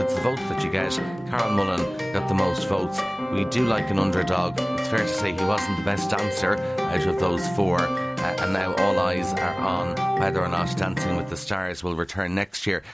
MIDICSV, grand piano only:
0, 0, Header, 1, 2, 480
1, 0, Start_track
1, 0, Key_signature, -3, "minor"
1, 0, Tempo, 399734
1, 1660, Time_signature, 4, 2, 24, 8
1, 14997, End_track
2, 0, Start_track
2, 0, Title_t, "Grand piano"
2, 0, Program_c, 0, 0
2, 0, Note_on_c, 0, 48, 88
2, 0, Note_on_c, 0, 60, 87
2, 0, Note_on_c, 0, 72, 82
2, 370, Note_off_c, 0, 48, 0
2, 372, Note_off_c, 0, 60, 0
2, 374, Note_off_c, 0, 72, 0
2, 453, Note_on_c, 0, 55, 79
2, 456, Note_on_c, 0, 67, 76
2, 458, Note_on_c, 0, 79, 80
2, 849, Note_off_c, 0, 55, 0
2, 851, Note_off_c, 0, 67, 0
2, 852, Note_off_c, 0, 79, 0
2, 934, Note_on_c, 0, 48, 92
2, 940, Note_on_c, 0, 60, 87
2, 943, Note_on_c, 0, 72, 87
2, 1133, Note_off_c, 0, 48, 0
2, 1137, Note_off_c, 0, 60, 0
2, 1138, Note_off_c, 0, 72, 0
2, 1176, Note_on_c, 0, 53, 72
2, 1182, Note_on_c, 0, 65, 76
2, 1184, Note_on_c, 0, 77, 71
2, 1571, Note_off_c, 0, 53, 0
2, 1575, Note_off_c, 0, 65, 0
2, 1576, Note_off_c, 0, 77, 0
2, 1654, Note_on_c, 0, 48, 78
2, 1659, Note_on_c, 0, 60, 89
2, 1662, Note_on_c, 0, 72, 82
2, 2050, Note_off_c, 0, 48, 0
2, 2053, Note_off_c, 0, 60, 0
2, 2055, Note_off_c, 0, 72, 0
2, 2137, Note_on_c, 0, 51, 62
2, 2140, Note_on_c, 0, 63, 73
2, 2144, Note_on_c, 0, 75, 71
2, 2532, Note_off_c, 0, 51, 0
2, 2533, Note_off_c, 0, 63, 0
2, 2536, Note_off_c, 0, 75, 0
2, 2616, Note_on_c, 0, 55, 68
2, 2620, Note_on_c, 0, 67, 73
2, 2624, Note_on_c, 0, 79, 65
2, 2814, Note_off_c, 0, 55, 0
2, 2817, Note_off_c, 0, 67, 0
2, 2819, Note_off_c, 0, 79, 0
2, 2858, Note_on_c, 0, 60, 79
2, 2862, Note_on_c, 0, 72, 81
2, 2865, Note_on_c, 0, 84, 78
2, 3252, Note_off_c, 0, 60, 0
2, 3254, Note_off_c, 0, 72, 0
2, 3256, Note_off_c, 0, 84, 0
2, 3339, Note_on_c, 0, 55, 79
2, 3342, Note_on_c, 0, 67, 76
2, 3344, Note_on_c, 0, 79, 75
2, 3733, Note_off_c, 0, 55, 0
2, 3735, Note_off_c, 0, 67, 0
2, 3736, Note_off_c, 0, 79, 0
2, 3820, Note_on_c, 0, 48, 83
2, 3824, Note_on_c, 0, 60, 88
2, 3828, Note_on_c, 0, 72, 85
2, 4213, Note_off_c, 0, 48, 0
2, 4215, Note_off_c, 0, 60, 0
2, 4218, Note_off_c, 0, 72, 0
2, 4292, Note_on_c, 0, 55, 74
2, 4295, Note_on_c, 0, 67, 76
2, 4299, Note_on_c, 0, 79, 73
2, 4688, Note_off_c, 0, 55, 0
2, 4690, Note_off_c, 0, 67, 0
2, 4692, Note_off_c, 0, 79, 0
2, 4776, Note_on_c, 0, 48, 79
2, 4780, Note_on_c, 0, 60, 86
2, 4784, Note_on_c, 0, 72, 90
2, 4974, Note_off_c, 0, 48, 0
2, 4976, Note_off_c, 0, 60, 0
2, 4979, Note_off_c, 0, 72, 0
2, 5015, Note_on_c, 0, 53, 71
2, 5020, Note_on_c, 0, 65, 73
2, 5022, Note_on_c, 0, 77, 72
2, 5410, Note_off_c, 0, 53, 0
2, 5413, Note_off_c, 0, 65, 0
2, 5414, Note_off_c, 0, 77, 0
2, 5494, Note_on_c, 0, 48, 80
2, 5497, Note_on_c, 0, 60, 86
2, 5500, Note_on_c, 0, 72, 86
2, 5889, Note_off_c, 0, 48, 0
2, 5891, Note_off_c, 0, 60, 0
2, 5893, Note_off_c, 0, 72, 0
2, 5978, Note_on_c, 0, 51, 71
2, 5981, Note_on_c, 0, 63, 67
2, 5985, Note_on_c, 0, 75, 68
2, 6371, Note_off_c, 0, 51, 0
2, 6373, Note_off_c, 0, 63, 0
2, 6376, Note_off_c, 0, 75, 0
2, 6459, Note_on_c, 0, 55, 63
2, 6462, Note_on_c, 0, 67, 64
2, 6467, Note_on_c, 0, 79, 65
2, 6655, Note_off_c, 0, 55, 0
2, 6657, Note_off_c, 0, 67, 0
2, 6660, Note_off_c, 0, 79, 0
2, 6697, Note_on_c, 0, 60, 80
2, 6700, Note_on_c, 0, 72, 80
2, 6704, Note_on_c, 0, 84, 81
2, 7091, Note_off_c, 0, 60, 0
2, 7092, Note_off_c, 0, 72, 0
2, 7095, Note_off_c, 0, 84, 0
2, 7175, Note_on_c, 0, 55, 68
2, 7180, Note_on_c, 0, 67, 70
2, 7182, Note_on_c, 0, 79, 74
2, 7569, Note_off_c, 0, 55, 0
2, 7572, Note_off_c, 0, 67, 0
2, 7574, Note_off_c, 0, 79, 0
2, 7651, Note_on_c, 0, 48, 83
2, 7656, Note_on_c, 0, 60, 86
2, 7660, Note_on_c, 0, 72, 84
2, 8047, Note_off_c, 0, 48, 0
2, 8050, Note_off_c, 0, 60, 0
2, 8052, Note_off_c, 0, 72, 0
2, 8136, Note_on_c, 0, 55, 82
2, 8138, Note_on_c, 0, 67, 81
2, 8144, Note_on_c, 0, 79, 78
2, 8530, Note_off_c, 0, 55, 0
2, 8531, Note_off_c, 0, 67, 0
2, 8534, Note_off_c, 0, 79, 0
2, 8614, Note_on_c, 0, 48, 87
2, 8620, Note_on_c, 0, 60, 88
2, 8621, Note_on_c, 0, 72, 89
2, 8812, Note_off_c, 0, 48, 0
2, 8815, Note_off_c, 0, 60, 0
2, 8816, Note_off_c, 0, 72, 0
2, 8854, Note_on_c, 0, 53, 78
2, 8857, Note_on_c, 0, 65, 71
2, 8862, Note_on_c, 0, 77, 81
2, 9249, Note_off_c, 0, 53, 0
2, 9250, Note_off_c, 0, 65, 0
2, 9253, Note_off_c, 0, 77, 0
2, 9335, Note_on_c, 0, 48, 87
2, 9339, Note_on_c, 0, 60, 81
2, 9343, Note_on_c, 0, 72, 90
2, 9729, Note_off_c, 0, 48, 0
2, 9731, Note_off_c, 0, 60, 0
2, 9733, Note_off_c, 0, 72, 0
2, 9814, Note_on_c, 0, 51, 65
2, 9815, Note_on_c, 0, 63, 70
2, 9820, Note_on_c, 0, 75, 73
2, 10208, Note_off_c, 0, 51, 0
2, 10209, Note_off_c, 0, 63, 0
2, 10212, Note_off_c, 0, 75, 0
2, 10295, Note_on_c, 0, 55, 70
2, 10301, Note_on_c, 0, 67, 69
2, 10303, Note_on_c, 0, 79, 62
2, 10492, Note_off_c, 0, 55, 0
2, 10496, Note_off_c, 0, 67, 0
2, 10497, Note_off_c, 0, 79, 0
2, 10534, Note_on_c, 0, 60, 77
2, 10538, Note_on_c, 0, 72, 79
2, 10540, Note_on_c, 0, 84, 78
2, 10928, Note_off_c, 0, 60, 0
2, 10931, Note_off_c, 0, 72, 0
2, 10932, Note_off_c, 0, 84, 0
2, 11020, Note_on_c, 0, 55, 78
2, 11022, Note_on_c, 0, 67, 79
2, 11025, Note_on_c, 0, 79, 71
2, 11412, Note_off_c, 0, 55, 0
2, 11413, Note_off_c, 0, 67, 0
2, 11414, Note_off_c, 0, 79, 0
2, 11492, Note_on_c, 0, 48, 93
2, 11496, Note_on_c, 0, 60, 90
2, 11498, Note_on_c, 0, 72, 86
2, 11887, Note_off_c, 0, 48, 0
2, 11889, Note_off_c, 0, 60, 0
2, 11891, Note_off_c, 0, 72, 0
2, 11968, Note_on_c, 0, 55, 79
2, 11972, Note_on_c, 0, 67, 85
2, 11976, Note_on_c, 0, 79, 75
2, 12365, Note_off_c, 0, 55, 0
2, 12367, Note_off_c, 0, 67, 0
2, 12369, Note_off_c, 0, 79, 0
2, 12452, Note_on_c, 0, 48, 89
2, 12457, Note_on_c, 0, 60, 86
2, 12460, Note_on_c, 0, 72, 88
2, 12650, Note_off_c, 0, 48, 0
2, 12653, Note_off_c, 0, 60, 0
2, 12655, Note_off_c, 0, 72, 0
2, 12698, Note_on_c, 0, 53, 74
2, 12699, Note_on_c, 0, 65, 72
2, 12705, Note_on_c, 0, 77, 76
2, 13090, Note_off_c, 0, 53, 0
2, 13091, Note_off_c, 0, 65, 0
2, 13095, Note_off_c, 0, 77, 0
2, 13175, Note_on_c, 0, 48, 96
2, 13175, Note_on_c, 0, 55, 85
2, 13179, Note_on_c, 0, 60, 78
2, 13183, Note_on_c, 0, 62, 79
2, 13185, Note_on_c, 0, 63, 81
2, 13187, Note_on_c, 0, 67, 98
2, 13398, Note_off_c, 0, 55, 0
2, 13399, Note_off_c, 0, 48, 0
2, 13401, Note_off_c, 0, 60, 0
2, 13403, Note_off_c, 0, 62, 0
2, 13404, Note_off_c, 0, 63, 0
2, 13405, Note_off_c, 0, 67, 0
2, 14997, End_track
0, 0, End_of_file